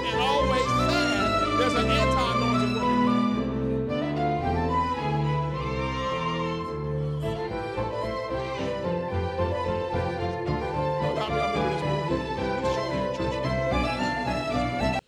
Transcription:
Already playing: B4 B5
0.01 E4
0.12 C2 C3 C4 E4 A4 A5
0.26 E4 B4 B5
0.39 C2 C3 C4 C5 C6
0.55 E4
0.65 B1 B2 D4 D5 D6
0.79 E5 E6
0.93 F5 F6
1.19 G#1 G#2 D4 E4 G#4 E5 E6
1.46 D5 D6
1.73 C2 C3 A3 C4 E4 A4 E5 E6
1.87 E5 E6
1.99 C5 C6
2.26 B1 B2 G#3 D5 D6
2.53 E5 E6
2.80 B2 G#3 B3 E4 B4 B5
3.07 D5 D6
3.34 C2 C3 A3 E4 A4
3.88 D2 B3 D4 F4 A4 D5
4.02 E4 E5
4.15 F4 F5
4.42 E1 E2 C4 E4 G4 A4 G5
4.56 A4 A5
4.69 B4 B5
4.96 D2 B3 E4 G#4 B4 G#5
5.24 B4 B5
5.53 C2 A4 C5 C6
5.61 D6
5.70 C6
5.78 D6
5.87 C6
5.95 D6
6.03 C6
6.10 E1 E2 C4 E4 A4 D6
6.20 C6
6.27 D6
6.36 C6
6.66 D2 C4 E4 A4
7.22 A1 A2 E4 A4 E5
7.36 E4 F4 A4 F5
7.48 A1 A2 C4 E4 G4 B4 G5
7.63 E4
7.76 A1 A2 D4 E4 A4 C5 A5
7.90 E4 B4 D5 B5
8.03 A1 A2 C4 E4 C5 E5 C6
8.17 E4
8.30 C2 C3 E4 G4 C5 G5
8.44 E4
8.57 C2 C3 C4 E4 B4 D5 B5
8.70 E4
8.84 F1 F2 F4 A4 C5 A5
8.98 F4
9.11 F1 F2 C4 F4 G4 B4 G5
9.25 F4
9.37 F1 F2 E4 F4 A4 C5 A5
9.51 F4 B4 D5 B5
9.65 F1 F2 C4 F4 A4 C5 A5
9.81 F4
9.92 F1 F2 F4 G4 B4 C5 G5
10.08 F4
10.19 F1 F2 E4 F4 A4 F5
10.33 F4
10.46 D2 D3 F4 A4 F5
10.60 F4 G4 B4 G5
10.73 D2 D3 D4 F4 A4 C5 A5
10.89 F4
11.00 D2 D3 E4 F4 B4 D5 B5
11.14 F4 C5 E5 C6
11.27 D2 D3 D4 F4 D5 F5 D6
11.41 F4
11.55 D2 D3 E4 G#4 B4 G#5
11.68 E4
11.81 D2 D3 B3 E4 B4 D5 B5
11.96 E4
12.08 C2 C3 E4 A4 C5 A5
12.23 E4
12.36 C2 C3 C4 E4 G4 B4 G5
12.49 E4
12.62 C2 C3 D4 E4 A4 C5 A5
12.75 E4 C5 E5 C6
12.88 C2 C3 C4 E4 B4 D5 B5
13.02 E4
13.16 C2 C3 E4 A4 C5 A5
13.28 E4 B4 D5 B5
13.42 C2 C3 D4 E4 C5 E5 C6
13.57 E4
13.70 B1 B2 D4 D5 G#5 D6
13.83 E4 E5 G#5 E6
13.98 B1 B2 D4 F5 A5 F6
14.10 E4
14.25 B1 B2 D4 E5 G#5 E6
14.37 E4
14.51 B1 B2 D4 D5 F5 D6
14.64 E4
14.78 C2 C3 A3 E5 A5 E6
14.91 E4 E5 G5 E6

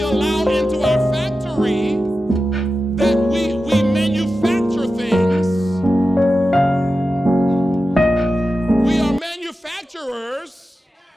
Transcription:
Already playing: C2 G#4
0.11 G#3 D#4 F#4
0.47 C5
0.84 C3 D#5
1.57 G#3 D#4 F#4
2.29 C#2
3.00 G#3 A#3 F4 C#5
3.72 G#2 C5
4.42 G#3 A#3 F4
5.12 F#2 A#4
5.83 F#3 A#3 C#4
6.17 C#5
6.53 C#3 F5
7.25 F#3 A#3 C#4
7.96 A#1 D#5
8.68 G#3 A#3 C#4

